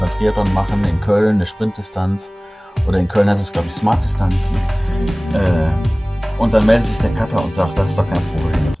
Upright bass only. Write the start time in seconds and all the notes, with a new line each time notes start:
Already playing: G1
0.84 G1
3.93 G1
4.31 F1
5.08 D2
5.47 G1
7.00 G1
7.76 G1
8.54 G1